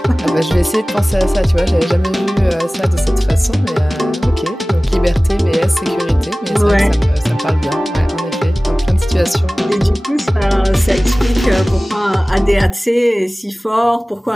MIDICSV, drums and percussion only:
0, 0, Header, 1, 2, 480
1, 0, Start_track
1, 0, Key_signature, -1, "major"
1, 0, Tempo, 465116
1, 525, Time_signature, 4, 2, 24, 8
1, 13106, End_track
2, 0, Start_track
2, 0, Title_t, "Drums"
2, 46, Note_on_c, 9, 36, 123
2, 48, Note_on_c, 9, 37, 123
2, 48, Note_on_c, 9, 82, 49
2, 149, Note_off_c, 9, 36, 0
2, 151, Note_off_c, 9, 37, 0
2, 151, Note_off_c, 9, 82, 0
2, 194, Note_on_c, 9, 40, 34
2, 194, Note_on_c, 9, 42, 53
2, 194, Note_on_c, 9, 82, 32
2, 288, Note_on_c, 9, 46, 113
2, 288, Note_on_c, 9, 76, 79
2, 297, Note_off_c, 9, 40, 0
2, 297, Note_off_c, 9, 42, 0
2, 297, Note_off_c, 9, 82, 0
2, 391, Note_off_c, 9, 46, 0
2, 391, Note_off_c, 9, 76, 0
2, 434, Note_on_c, 9, 42, 64
2, 434, Note_on_c, 9, 82, 60
2, 526, Note_on_c, 9, 36, 123
2, 527, Note_off_c, 9, 82, 0
2, 527, Note_on_c, 9, 82, 53
2, 537, Note_off_c, 9, 42, 0
2, 629, Note_off_c, 9, 36, 0
2, 630, Note_off_c, 9, 82, 0
2, 673, Note_on_c, 9, 42, 50
2, 673, Note_on_c, 9, 82, 31
2, 767, Note_on_c, 9, 46, 102
2, 767, Note_on_c, 9, 76, 86
2, 776, Note_off_c, 9, 42, 0
2, 776, Note_off_c, 9, 82, 0
2, 870, Note_off_c, 9, 46, 0
2, 870, Note_off_c, 9, 76, 0
2, 913, Note_on_c, 9, 40, 35
2, 913, Note_on_c, 9, 42, 66
2, 913, Note_on_c, 9, 82, 63
2, 1005, Note_on_c, 9, 36, 120
2, 1007, Note_off_c, 9, 82, 0
2, 1007, Note_on_c, 9, 37, 127
2, 1007, Note_on_c, 9, 82, 50
2, 1016, Note_off_c, 9, 40, 0
2, 1016, Note_off_c, 9, 42, 0
2, 1109, Note_off_c, 9, 36, 0
2, 1110, Note_off_c, 9, 37, 0
2, 1110, Note_off_c, 9, 82, 0
2, 1152, Note_on_c, 9, 42, 37
2, 1152, Note_on_c, 9, 82, 31
2, 1247, Note_on_c, 9, 46, 109
2, 1255, Note_off_c, 9, 42, 0
2, 1255, Note_off_c, 9, 82, 0
2, 1350, Note_off_c, 9, 46, 0
2, 1392, Note_on_c, 9, 42, 65
2, 1392, Note_on_c, 9, 82, 63
2, 1485, Note_on_c, 9, 36, 127
2, 1487, Note_off_c, 9, 82, 0
2, 1487, Note_on_c, 9, 82, 52
2, 1495, Note_off_c, 9, 42, 0
2, 1588, Note_off_c, 9, 36, 0
2, 1590, Note_off_c, 9, 82, 0
2, 1633, Note_on_c, 9, 42, 36
2, 1633, Note_on_c, 9, 82, 30
2, 1726, Note_on_c, 9, 46, 106
2, 1736, Note_off_c, 9, 42, 0
2, 1736, Note_off_c, 9, 82, 0
2, 1829, Note_off_c, 9, 46, 0
2, 1873, Note_on_c, 9, 40, 55
2, 1873, Note_on_c, 9, 42, 68
2, 1873, Note_on_c, 9, 82, 66
2, 1965, Note_on_c, 9, 36, 122
2, 1966, Note_off_c, 9, 82, 0
2, 1966, Note_on_c, 9, 37, 123
2, 1966, Note_on_c, 9, 82, 51
2, 1976, Note_off_c, 9, 40, 0
2, 1976, Note_off_c, 9, 42, 0
2, 2068, Note_off_c, 9, 36, 0
2, 2069, Note_off_c, 9, 37, 0
2, 2069, Note_off_c, 9, 82, 0
2, 2112, Note_on_c, 9, 42, 53
2, 2112, Note_on_c, 9, 76, 86
2, 2112, Note_on_c, 9, 82, 33
2, 2207, Note_on_c, 9, 40, 72
2, 2207, Note_on_c, 9, 46, 105
2, 2216, Note_off_c, 9, 42, 0
2, 2216, Note_off_c, 9, 76, 0
2, 2216, Note_off_c, 9, 82, 0
2, 2310, Note_off_c, 9, 40, 0
2, 2310, Note_off_c, 9, 46, 0
2, 2353, Note_on_c, 9, 42, 63
2, 2353, Note_on_c, 9, 76, 66
2, 2353, Note_on_c, 9, 82, 62
2, 2445, Note_on_c, 9, 36, 124
2, 2446, Note_off_c, 9, 82, 0
2, 2446, Note_on_c, 9, 82, 53
2, 2456, Note_off_c, 9, 42, 0
2, 2456, Note_off_c, 9, 76, 0
2, 2548, Note_off_c, 9, 36, 0
2, 2549, Note_off_c, 9, 82, 0
2, 2592, Note_on_c, 9, 42, 51
2, 2592, Note_on_c, 9, 82, 31
2, 2686, Note_on_c, 9, 46, 100
2, 2686, Note_on_c, 9, 76, 83
2, 2695, Note_off_c, 9, 42, 0
2, 2695, Note_off_c, 9, 82, 0
2, 2789, Note_off_c, 9, 46, 0
2, 2789, Note_off_c, 9, 76, 0
2, 2832, Note_on_c, 9, 40, 33
2, 2832, Note_on_c, 9, 42, 71
2, 2832, Note_on_c, 9, 82, 68
2, 2925, Note_on_c, 9, 36, 126
2, 2927, Note_off_c, 9, 82, 0
2, 2927, Note_on_c, 9, 37, 125
2, 2927, Note_on_c, 9, 82, 57
2, 2935, Note_off_c, 9, 40, 0
2, 2935, Note_off_c, 9, 42, 0
2, 3028, Note_off_c, 9, 36, 0
2, 3030, Note_off_c, 9, 37, 0
2, 3030, Note_off_c, 9, 82, 0
2, 3072, Note_on_c, 9, 42, 35
2, 3072, Note_on_c, 9, 82, 33
2, 3166, Note_on_c, 9, 46, 107
2, 3175, Note_off_c, 9, 42, 0
2, 3175, Note_off_c, 9, 82, 0
2, 3269, Note_off_c, 9, 46, 0
2, 3313, Note_on_c, 9, 42, 64
2, 3313, Note_on_c, 9, 82, 63
2, 3405, Note_on_c, 9, 36, 127
2, 3407, Note_off_c, 9, 82, 0
2, 3407, Note_on_c, 9, 82, 56
2, 3416, Note_off_c, 9, 42, 0
2, 3508, Note_off_c, 9, 36, 0
2, 3510, Note_off_c, 9, 82, 0
2, 3553, Note_on_c, 9, 42, 36
2, 3553, Note_on_c, 9, 82, 33
2, 3647, Note_on_c, 9, 40, 52
2, 3647, Note_on_c, 9, 46, 105
2, 3656, Note_off_c, 9, 42, 0
2, 3656, Note_off_c, 9, 82, 0
2, 3750, Note_off_c, 9, 40, 0
2, 3750, Note_off_c, 9, 46, 0
2, 3791, Note_on_c, 9, 42, 64
2, 3791, Note_on_c, 9, 76, 66
2, 3791, Note_on_c, 9, 82, 69
2, 3884, Note_on_c, 9, 36, 121
2, 3885, Note_off_c, 9, 82, 0
2, 3885, Note_on_c, 9, 37, 123
2, 3885, Note_on_c, 9, 82, 52
2, 3894, Note_off_c, 9, 42, 0
2, 3894, Note_off_c, 9, 76, 0
2, 3987, Note_off_c, 9, 36, 0
2, 3988, Note_off_c, 9, 37, 0
2, 3988, Note_off_c, 9, 82, 0
2, 4031, Note_on_c, 9, 40, 32
2, 4031, Note_on_c, 9, 42, 52
2, 4031, Note_on_c, 9, 82, 35
2, 4125, Note_on_c, 9, 46, 108
2, 4125, Note_on_c, 9, 76, 87
2, 4134, Note_off_c, 9, 40, 0
2, 4134, Note_off_c, 9, 42, 0
2, 4134, Note_off_c, 9, 82, 0
2, 4228, Note_off_c, 9, 46, 0
2, 4228, Note_off_c, 9, 76, 0
2, 4271, Note_on_c, 9, 42, 65
2, 4271, Note_on_c, 9, 82, 62
2, 4364, Note_on_c, 9, 36, 117
2, 4365, Note_off_c, 9, 82, 0
2, 4365, Note_on_c, 9, 82, 56
2, 4374, Note_off_c, 9, 42, 0
2, 4467, Note_off_c, 9, 36, 0
2, 4468, Note_off_c, 9, 82, 0
2, 4511, Note_on_c, 9, 42, 50
2, 4511, Note_on_c, 9, 82, 32
2, 4605, Note_on_c, 9, 46, 106
2, 4605, Note_on_c, 9, 76, 85
2, 4614, Note_off_c, 9, 42, 0
2, 4614, Note_off_c, 9, 82, 0
2, 4708, Note_off_c, 9, 46, 0
2, 4708, Note_off_c, 9, 76, 0
2, 4750, Note_on_c, 9, 40, 33
2, 4750, Note_on_c, 9, 42, 71
2, 4750, Note_on_c, 9, 82, 69
2, 4844, Note_off_c, 9, 82, 0
2, 4844, Note_on_c, 9, 36, 121
2, 4844, Note_on_c, 9, 37, 122
2, 4844, Note_on_c, 9, 82, 58
2, 4853, Note_off_c, 9, 40, 0
2, 4853, Note_off_c, 9, 42, 0
2, 4947, Note_off_c, 9, 36, 0
2, 4947, Note_off_c, 9, 37, 0
2, 4947, Note_off_c, 9, 82, 0
2, 4990, Note_on_c, 9, 42, 37
2, 4990, Note_on_c, 9, 82, 34
2, 5084, Note_on_c, 9, 46, 104
2, 5094, Note_off_c, 9, 42, 0
2, 5094, Note_off_c, 9, 82, 0
2, 5187, Note_off_c, 9, 46, 0
2, 5231, Note_on_c, 9, 42, 69
2, 5231, Note_on_c, 9, 82, 70
2, 5324, Note_on_c, 9, 36, 124
2, 5326, Note_off_c, 9, 82, 0
2, 5326, Note_on_c, 9, 82, 55
2, 5334, Note_off_c, 9, 42, 0
2, 5427, Note_off_c, 9, 36, 0
2, 5429, Note_off_c, 9, 82, 0
2, 5471, Note_on_c, 9, 42, 39
2, 5471, Note_on_c, 9, 82, 33
2, 5566, Note_on_c, 9, 46, 102
2, 5574, Note_off_c, 9, 42, 0
2, 5574, Note_off_c, 9, 82, 0
2, 5669, Note_off_c, 9, 46, 0
2, 5712, Note_on_c, 9, 40, 53
2, 5712, Note_on_c, 9, 42, 70
2, 5712, Note_on_c, 9, 82, 71
2, 5804, Note_on_c, 9, 36, 117
2, 5805, Note_off_c, 9, 82, 0
2, 5805, Note_on_c, 9, 37, 116
2, 5805, Note_on_c, 9, 82, 53
2, 5815, Note_off_c, 9, 40, 0
2, 5815, Note_off_c, 9, 42, 0
2, 5907, Note_off_c, 9, 36, 0
2, 5909, Note_off_c, 9, 37, 0
2, 5909, Note_off_c, 9, 82, 0
2, 5952, Note_on_c, 9, 42, 55
2, 5952, Note_on_c, 9, 76, 87
2, 5952, Note_on_c, 9, 82, 34
2, 6046, Note_on_c, 9, 40, 66
2, 6046, Note_on_c, 9, 46, 106
2, 6055, Note_off_c, 9, 42, 0
2, 6055, Note_off_c, 9, 76, 0
2, 6055, Note_off_c, 9, 82, 0
2, 6149, Note_off_c, 9, 40, 0
2, 6149, Note_off_c, 9, 46, 0
2, 6193, Note_on_c, 9, 42, 68
2, 6193, Note_on_c, 9, 76, 60
2, 6193, Note_on_c, 9, 82, 65
2, 6284, Note_on_c, 9, 36, 116
2, 6287, Note_off_c, 9, 82, 0
2, 6287, Note_on_c, 9, 82, 55
2, 6296, Note_off_c, 9, 42, 0
2, 6296, Note_off_c, 9, 76, 0
2, 6387, Note_off_c, 9, 36, 0
2, 6390, Note_off_c, 9, 82, 0
2, 6432, Note_on_c, 9, 42, 57
2, 6432, Note_on_c, 9, 82, 32
2, 6526, Note_on_c, 9, 46, 108
2, 6526, Note_on_c, 9, 76, 82
2, 6535, Note_off_c, 9, 42, 0
2, 6535, Note_off_c, 9, 82, 0
2, 6629, Note_off_c, 9, 46, 0
2, 6629, Note_off_c, 9, 76, 0
2, 6671, Note_on_c, 9, 40, 32
2, 6671, Note_on_c, 9, 42, 74
2, 6671, Note_on_c, 9, 82, 70
2, 6764, Note_on_c, 9, 36, 115
2, 6766, Note_off_c, 9, 82, 0
2, 6766, Note_on_c, 9, 37, 123
2, 6766, Note_on_c, 9, 82, 56
2, 6775, Note_off_c, 9, 40, 0
2, 6775, Note_off_c, 9, 42, 0
2, 6867, Note_off_c, 9, 36, 0
2, 6869, Note_off_c, 9, 37, 0
2, 6869, Note_off_c, 9, 82, 0
2, 6912, Note_on_c, 9, 42, 41
2, 6912, Note_on_c, 9, 82, 36
2, 7006, Note_on_c, 9, 46, 107
2, 7015, Note_off_c, 9, 42, 0
2, 7015, Note_off_c, 9, 82, 0
2, 7109, Note_off_c, 9, 46, 0
2, 7151, Note_on_c, 9, 42, 71
2, 7151, Note_on_c, 9, 82, 65
2, 7244, Note_on_c, 9, 36, 117
2, 7246, Note_off_c, 9, 82, 0
2, 7246, Note_on_c, 9, 82, 55
2, 7254, Note_off_c, 9, 42, 0
2, 7348, Note_off_c, 9, 36, 0
2, 7350, Note_off_c, 9, 82, 0
2, 7392, Note_on_c, 9, 42, 38
2, 7392, Note_on_c, 9, 82, 33
2, 7487, Note_on_c, 9, 40, 52
2, 7487, Note_on_c, 9, 46, 109
2, 7496, Note_off_c, 9, 42, 0
2, 7496, Note_off_c, 9, 82, 0
2, 7590, Note_off_c, 9, 40, 0
2, 7590, Note_off_c, 9, 46, 0
2, 7631, Note_on_c, 9, 42, 73
2, 7631, Note_on_c, 9, 76, 65
2, 7631, Note_on_c, 9, 82, 69
2, 7724, Note_on_c, 9, 36, 115
2, 7725, Note_off_c, 9, 82, 0
2, 7725, Note_on_c, 9, 37, 111
2, 7725, Note_on_c, 9, 82, 58
2, 7734, Note_off_c, 9, 42, 0
2, 7734, Note_off_c, 9, 76, 0
2, 7828, Note_off_c, 9, 36, 0
2, 7828, Note_off_c, 9, 37, 0
2, 7828, Note_off_c, 9, 82, 0
2, 7871, Note_on_c, 9, 40, 31
2, 7871, Note_on_c, 9, 42, 56
2, 7871, Note_on_c, 9, 82, 36
2, 7966, Note_on_c, 9, 46, 106
2, 7966, Note_on_c, 9, 76, 81
2, 7975, Note_off_c, 9, 40, 0
2, 7975, Note_off_c, 9, 42, 0
2, 7975, Note_off_c, 9, 82, 0
2, 8069, Note_off_c, 9, 46, 0
2, 8069, Note_off_c, 9, 76, 0
2, 8111, Note_on_c, 9, 42, 71
2, 8111, Note_on_c, 9, 82, 68
2, 8205, Note_off_c, 9, 82, 0
2, 8205, Note_on_c, 9, 36, 113
2, 8205, Note_on_c, 9, 82, 57
2, 8214, Note_off_c, 9, 42, 0
2, 8308, Note_off_c, 9, 36, 0
2, 8309, Note_off_c, 9, 82, 0
2, 8352, Note_on_c, 9, 42, 55
2, 8352, Note_on_c, 9, 82, 32
2, 8446, Note_on_c, 9, 46, 110
2, 8446, Note_on_c, 9, 76, 79
2, 8455, Note_off_c, 9, 42, 0
2, 8455, Note_off_c, 9, 82, 0
2, 8549, Note_off_c, 9, 46, 0
2, 8549, Note_off_c, 9, 76, 0
2, 8592, Note_on_c, 9, 40, 33
2, 8592, Note_on_c, 9, 42, 74
2, 8592, Note_on_c, 9, 82, 68
2, 8685, Note_on_c, 9, 36, 108
2, 8686, Note_off_c, 9, 82, 0
2, 8686, Note_on_c, 9, 37, 116
2, 8686, Note_on_c, 9, 82, 52
2, 8695, Note_off_c, 9, 40, 0
2, 8695, Note_off_c, 9, 42, 0
2, 8788, Note_off_c, 9, 36, 0
2, 8789, Note_off_c, 9, 37, 0
2, 8789, Note_off_c, 9, 82, 0
2, 8831, Note_on_c, 9, 42, 41
2, 8831, Note_on_c, 9, 82, 35
2, 8925, Note_on_c, 9, 46, 110
2, 8934, Note_off_c, 9, 42, 0
2, 8934, Note_off_c, 9, 82, 0
2, 9029, Note_off_c, 9, 46, 0
2, 9072, Note_on_c, 9, 42, 68
2, 9072, Note_on_c, 9, 82, 66
2, 9165, Note_on_c, 9, 36, 118
2, 9166, Note_off_c, 9, 82, 0
2, 9166, Note_on_c, 9, 82, 57
2, 9175, Note_off_c, 9, 42, 0
2, 9268, Note_off_c, 9, 36, 0
2, 9269, Note_off_c, 9, 82, 0
2, 9312, Note_on_c, 9, 42, 39
2, 9312, Note_on_c, 9, 82, 32
2, 9407, Note_on_c, 9, 46, 117
2, 9415, Note_off_c, 9, 42, 0
2, 9415, Note_off_c, 9, 82, 0
2, 9510, Note_off_c, 9, 46, 0
2, 9552, Note_on_c, 9, 40, 53
2, 9552, Note_on_c, 9, 42, 75
2, 9552, Note_on_c, 9, 82, 66
2, 9645, Note_on_c, 9, 36, 113
2, 9647, Note_off_c, 9, 82, 0
2, 9647, Note_on_c, 9, 37, 112
2, 9647, Note_on_c, 9, 82, 53
2, 9656, Note_off_c, 9, 40, 0
2, 9656, Note_off_c, 9, 42, 0
2, 9748, Note_off_c, 9, 36, 0
2, 9750, Note_off_c, 9, 37, 0
2, 9750, Note_off_c, 9, 82, 0
2, 9792, Note_on_c, 9, 42, 58
2, 9792, Note_on_c, 9, 76, 81
2, 9792, Note_on_c, 9, 82, 33
2, 9886, Note_on_c, 9, 40, 67
2, 9886, Note_on_c, 9, 46, 108
2, 9895, Note_off_c, 9, 42, 0
2, 9895, Note_off_c, 9, 76, 0
2, 9895, Note_off_c, 9, 82, 0
2, 9989, Note_off_c, 9, 40, 0
2, 9989, Note_off_c, 9, 46, 0
2, 10031, Note_on_c, 9, 42, 68
2, 10031, Note_on_c, 9, 76, 58
2, 10031, Note_on_c, 9, 82, 61
2, 10125, Note_on_c, 9, 36, 119
2, 10126, Note_off_c, 9, 82, 0
2, 10126, Note_on_c, 9, 82, 53
2, 10135, Note_off_c, 9, 42, 0
2, 10135, Note_off_c, 9, 76, 0
2, 10228, Note_off_c, 9, 36, 0
2, 10229, Note_off_c, 9, 82, 0
2, 10273, Note_on_c, 9, 42, 56
2, 10273, Note_on_c, 9, 82, 31
2, 10368, Note_on_c, 9, 46, 110
2, 10368, Note_on_c, 9, 76, 75
2, 10376, Note_off_c, 9, 42, 0
2, 10376, Note_off_c, 9, 82, 0
2, 10471, Note_off_c, 9, 46, 0
2, 10471, Note_off_c, 9, 76, 0
2, 10514, Note_on_c, 9, 40, 34
2, 10514, Note_on_c, 9, 42, 72
2, 10514, Note_on_c, 9, 82, 67
2, 10605, Note_on_c, 9, 36, 115
2, 10608, Note_off_c, 9, 82, 0
2, 10608, Note_on_c, 9, 37, 122
2, 10608, Note_on_c, 9, 82, 54
2, 10617, Note_off_c, 9, 40, 0
2, 10617, Note_off_c, 9, 42, 0
2, 10708, Note_off_c, 9, 36, 0
2, 10711, Note_off_c, 9, 37, 0
2, 10711, Note_off_c, 9, 82, 0
2, 10754, Note_on_c, 9, 42, 40
2, 10754, Note_on_c, 9, 82, 33
2, 10848, Note_on_c, 9, 46, 112
2, 10857, Note_off_c, 9, 42, 0
2, 10857, Note_off_c, 9, 82, 0
2, 10951, Note_off_c, 9, 46, 0
2, 10994, Note_on_c, 9, 42, 67
2, 10994, Note_on_c, 9, 82, 63
2, 11085, Note_on_c, 9, 36, 118
2, 11088, Note_off_c, 9, 82, 0
2, 11088, Note_on_c, 9, 38, 67
2, 11088, Note_on_c, 9, 82, 52
2, 11097, Note_off_c, 9, 42, 0
2, 11188, Note_off_c, 9, 36, 0
2, 11191, Note_off_c, 9, 38, 0
2, 11191, Note_off_c, 9, 82, 0
2, 11235, Note_on_c, 9, 42, 39
2, 11235, Note_on_c, 9, 82, 32
2, 11248, Note_on_c, 9, 38, 80
2, 11327, Note_on_c, 9, 46, 113
2, 11338, Note_off_c, 9, 42, 0
2, 11338, Note_off_c, 9, 82, 0
2, 11352, Note_off_c, 9, 38, 0
2, 11408, Note_on_c, 9, 38, 83
2, 11430, Note_off_c, 9, 46, 0
2, 11473, Note_on_c, 9, 42, 76
2, 11473, Note_on_c, 9, 76, 61
2, 11473, Note_on_c, 9, 82, 63
2, 11511, Note_off_c, 9, 38, 0
2, 11567, Note_off_c, 9, 82, 0
2, 11567, Note_on_c, 9, 37, 113
2, 11567, Note_on_c, 9, 38, 86
2, 11567, Note_on_c, 9, 82, 52
2, 11577, Note_off_c, 9, 42, 0
2, 11577, Note_off_c, 9, 76, 0
2, 11671, Note_off_c, 9, 37, 0
2, 11671, Note_off_c, 9, 38, 0
2, 11671, Note_off_c, 9, 82, 0
2, 11713, Note_on_c, 9, 42, 60
2, 11713, Note_on_c, 9, 82, 33
2, 11727, Note_on_c, 9, 38, 101
2, 11806, Note_on_c, 9, 46, 116
2, 11806, Note_on_c, 9, 76, 77
2, 11816, Note_off_c, 9, 42, 0
2, 11816, Note_off_c, 9, 82, 0
2, 11831, Note_off_c, 9, 38, 0
2, 11887, Note_on_c, 9, 38, 105
2, 11910, Note_off_c, 9, 46, 0
2, 11910, Note_off_c, 9, 76, 0
2, 11953, Note_on_c, 9, 42, 70
2, 11953, Note_on_c, 9, 82, 60
2, 11990, Note_off_c, 9, 38, 0
2, 12045, Note_on_c, 9, 36, 112
2, 12047, Note_off_c, 9, 42, 0
2, 12047, Note_on_c, 9, 42, 65
2, 12047, Note_on_c, 9, 49, 96
2, 12056, Note_off_c, 9, 82, 0
2, 12148, Note_off_c, 9, 36, 0
2, 12150, Note_off_c, 9, 42, 0
2, 12150, Note_off_c, 9, 49, 0
2, 12287, Note_on_c, 9, 40, 51
2, 12287, Note_on_c, 9, 46, 105
2, 12287, Note_on_c, 9, 76, 70
2, 12390, Note_off_c, 9, 40, 0
2, 12390, Note_off_c, 9, 46, 0
2, 12390, Note_off_c, 9, 76, 0
2, 12525, Note_on_c, 9, 36, 111
2, 12527, Note_on_c, 9, 37, 109
2, 12527, Note_on_c, 9, 42, 65
2, 12628, Note_off_c, 9, 36, 0
2, 12630, Note_off_c, 9, 37, 0
2, 12630, Note_off_c, 9, 42, 0
2, 12672, Note_on_c, 9, 42, 36
2, 12766, Note_on_c, 9, 46, 93
2, 12776, Note_off_c, 9, 42, 0
2, 12869, Note_off_c, 9, 46, 0
2, 13005, Note_on_c, 9, 36, 111
2, 13007, Note_on_c, 9, 42, 63
2, 13106, Note_off_c, 9, 36, 0
2, 13106, Note_off_c, 9, 42, 0
2, 13106, End_track
0, 0, End_of_file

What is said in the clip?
ah bah je vais essayer de penser à ça, tu vois, j'avais jamais vu euh, ça de cette façon, mais euh, ok, donc liberté vs sécurité, mais ça, Ouais. ça me ça me parle bien, ouais, en effet, dans plein de situations. Euh, Et du coup, ça, ça explique euh, pourquoi un ADAC est si fort, pourquoi